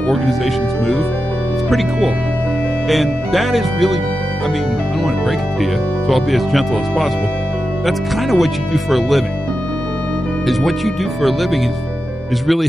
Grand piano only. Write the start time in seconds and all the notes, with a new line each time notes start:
Already playing: F#3 D#4 A4 B4 C5
0.14 E2
0.34 D4
0.54 G4
0.74 D4
0.92 B4
1.12 C5
1.30 B4
1.49 D4
1.68 B2
1.86 D4
2.06 G4
2.25 D4
2.45 B4
2.64 C5
2.83 B4
3.04 D4
3.22 G2
3.43 D4
3.62 F#3
3.82 D4
4.01 B4
4.21 C5
4.40 B4
4.60 D4
4.77 D3
4.98 D4
5.17 F#4
5.37 D4
5.56 B4
5.76 C5
5.95 B4
6.15 D4
6.35 G2
6.54 D4
6.73 E4
6.93 D4
7.13 B4
7.32 C5
7.51 B4
7.71 D4
7.90 G2
8.09 B3
8.29 E4
8.50 D4
8.69 B4
8.89 C5
9.08 B4
9.27 D4
9.47 F#2
9.67 D#4
9.86 A4
10.07 D#4
10.26 B4
10.46 C5
10.65 B4
10.87 D#4
11.05 E2
11.26 D4
11.46 G4
11.66 D4
11.87 B4
12.08 C5
12.27 B4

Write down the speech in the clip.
organizations move, it's pretty cool. And that is really I mean, I don't want to break it to you, so I'll be as gentle as possible. That's kind of what you do for a living. Is what you do for a living is is really